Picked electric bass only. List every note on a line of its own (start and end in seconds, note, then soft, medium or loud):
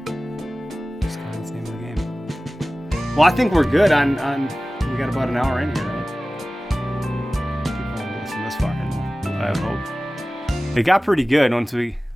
2.91 3.40 A#1 medium
3.55 3.86 F2 medium
3.86 4.10 A#1 medium
4.81 5.30 A#1 medium
5.44 5.75 F2 medium
5.75 6.00 A#1 medium
6.71 7.19 B1 medium
7.34 7.66 D2 medium
7.66 7.90 B1 loud
8.60 9.08 C2 medium
9.23 9.56 G2 loud
9.55 9.79 C2 loud
10.49 10.77 D2 medium